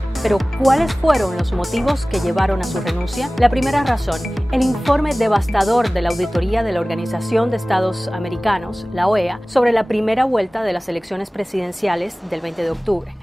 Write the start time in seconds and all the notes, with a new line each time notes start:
Already playing: A2 A3 A4 C5 E5, sub drop
0.03 E4
0.15 C2 C4, open hi-hat
0.28 A3
0.40 A1 A4, kick
0.53 E4, claves
0.65 C4, mid tom, open hi-hat
0.78 E1 A3
0.90 A4, kick, clap
1.02 E4
1.14 C2 C4, open hi-hat, claves
1.39 kick
1.52 E1 A3
1.64 A4, open hi-hat
1.77 E1, claves
1.89 kick, clap
2.02 E4
2.14 A1 C4, open hi-hat
2.26 A3
2.38 E3 E4 G#4 B4, kick, claves
2.51 E4
2.63 B3, mid tom, open hi-hat
2.76 G#3
2.88 G#4, kick, clap
3.01 E4, claves
3.13 B3, open hi-hat
3.38 kick
3.50 G#3, mid tom
3.62 G#4, open hi-hat, claves
3.87 kick, clap
4.00 E4
4.12 B3, open hi-hat
4.25 G#3, claves
4.37 G#4, kick
4.50 E4
4.62 B3, mid tom, open hi-hat
4.74 G#3
4.86 G#4, kick, clap, claves
4.99 E4
5.11 B3, open hi-hat
5.36 kick
5.49 G#3, claves
5.61 G#3, open hi-hat
5.73 G#4
5.85 kick, clap
5.98 E4
6.10 E5, open hi-hat, claves
6.23 E5
6.35 A2 A3 E4 C5, kick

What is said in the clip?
Pero ¿cuáles fueron los motivos que llevaron a su renuncia? La primera razón, el informe devastador de la auditoría de la Organización de Estados Americanos, la OEA, sobre la primera vuelta de las elecciones presidenciales del 20 de octubre.